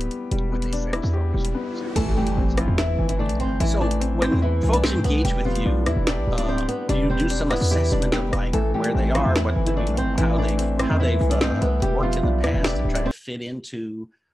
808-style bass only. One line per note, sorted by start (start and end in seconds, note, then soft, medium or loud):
0.31 1.01 E1 loud
1.03 1.33 E2 loud
1.34 1.54 E1 loud
1.96 2.16 A1 loud
2.37 2.67 A1 loud
2.68 2.97 E2 loud
2.99 3.31 G1 loud
3.30 3.46 B1 loud
3.45 3.59 G1 loud
3.60 4.29 A1 loud
4.32 4.62 E2 loud
4.63 4.95 C2 loud
4.94 5.04 A2 loud
5.04 5.24 C2 loud
5.25 5.64 E1 loud
5.66 5.88 B1 loud
5.86 5.96 E2 loud
5.97 6.19 E1 loud
6.17 6.27 B1 loud
6.27 6.67 D1 loud
6.89 7.58 E1 loud
7.61 7.91 E2 loud
7.92 8.24 E1 loud
8.23 8.32 F1 loud
8.33 8.53 E1 loud
8.53 8.73 A1 loud
8.94 9.24 A1 loud
9.25 9.55 E2 loud
9.56 9.88 G1 loud
9.87 10.04 B1 loud
10.02 10.17 G1 loud
10.18 10.87 A1 loud
10.90 11.19 E2 loud
11.21 11.53 C2 loud
11.51 11.61 A2 loud
11.62 11.81 C2 loud
11.82 12.22 E1 loud
12.23 12.45 B1 loud
12.44 12.54 E2 loud
12.54 12.76 E1 loud
12.75 12.84 B1 loud
12.85 13.11 D1 loud